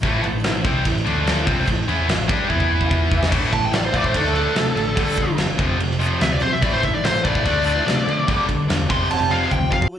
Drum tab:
CC |x-x-x-x-x-x-x-x-|x-x-x-x---------|x-x-x-x-x-x-x-x-|x-x-x-x-x-x-x-x-|
SD |----o----o--o---|----o----------o|----o----o--o---|----o----o--o---|
FT |----------------|----------------|----------------|----------------|
BD |o-----o-o-----o-|o-----o-oo-oo-o-|o-o---ooo-------|o-o---o---------|

CC |x-x-x-x-x-x-x-x-|x-x-x-x-x-x-----|
SD |----o-------o---|----o-----------|
FT |----------------|---------------o|
BD |o-o---ooo-------|o-o---o-----o-o-|